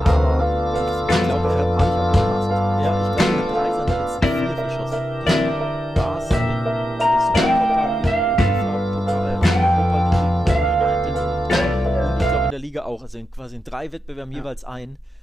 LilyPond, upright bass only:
\new Staff \with { instrumentName = "Upright bass" } { \clef bass \time 12/8 \key g \mixolydian \tempo 4. = 58 d,4. f,4. g,4. a,4. | c4. d4. bes,4. a,4. | g,4. f,4. d,4. c,4. | }